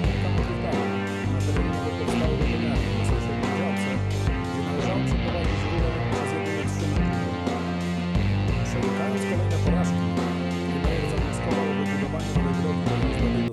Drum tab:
CC |----------------|----------------|x---------------|----------------|
HH |o-o-o-o-o-o-o-o-|o-o-o-o-o-o-----|--o-o-o-o-o-o-o-|o-o-o-o-o-o-o-o-|
SD |----o-------o---|----o-------o---|----o-------o---|----o-------o---|
FT |----------------|---------------o|----------------|----------------|
BD |o-o------o---oo-|o-o------o----o-|o-o------o------|o-o------o------|

CC |----------------|
HH |o-o-o-o-o-o-o-o-|
SD |----o-------o---|
FT |----------------|
BD |o-o------o---oo-|